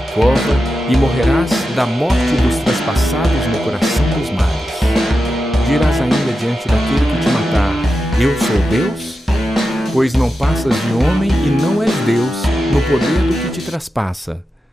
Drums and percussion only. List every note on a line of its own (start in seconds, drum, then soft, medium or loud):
0.08 crash medium
0.22 kick loud
0.35 snare loud
0.35 crash medium
0.51 kick loud
0.65 crash medium
0.94 kick loud
0.94 crash medium
1.23 kick loud
1.23 crash medium
1.51 snare loud
1.51 crash medium
1.66 snare soft
1.80 crash medium
2.10 kick loud
2.10 crash loud
2.38 kick loud
2.38 crash medium
2.66 snare loud
2.66 crash medium
2.96 kick loud
2.96 crash medium
3.24 kick loud
3.24 crash medium
3.54 crash medium
3.82 snare loud
3.82 crash medium
3.96 kick loud
4.11 crash medium
4.39 kick loud
4.39 crash medium
4.68 crash medium
4.82 kick loud
4.95 snare loud
4.95 crash medium
5.11 kick loud
5.25 crash medium
5.54 kick loud
5.54 crash medium
5.82 kick loud
5.82 crash medium
6.11 snare loud
6.11 crash medium
6.26 snare soft
6.41 crash medium
6.69 kick loud
6.69 crash medium
6.97 kick loud
6.97 crash medium
7.26 snare loud
7.26 crash loud
7.55 kick loud
7.55 crash medium
7.84 kick loud
7.84 open hi-hat medium
8.13 kick loud
8.13 open hi-hat medium
8.41 snare loud
8.41 open hi-hat medium
8.56 kick loud
8.70 open hi-hat medium
9.00 open hi-hat medium
9.28 kick loud
9.28 open hi-hat medium
9.56 snare loud
9.56 open hi-hat medium
9.85 open hi-hat medium
10.14 kick loud
10.14 open hi-hat medium
10.43 kick loud
10.43 open hi-hat medium
10.71 snare loud
10.71 open hi-hat medium
11.00 kick loud
11.00 open hi-hat medium
11.29 kick loud
11.29 open hi-hat medium
11.58 open hi-hat medium
11.87 snare loud
11.87 open hi-hat medium
12.16 open hi-hat medium
12.44 kick loud
12.44 crash loud
12.72 kick loud
12.72 open hi-hat medium
13.01 snare loud
13.01 open hi-hat medium
13.16 kick loud
13.31 open hi-hat medium
13.59 open hi-hat medium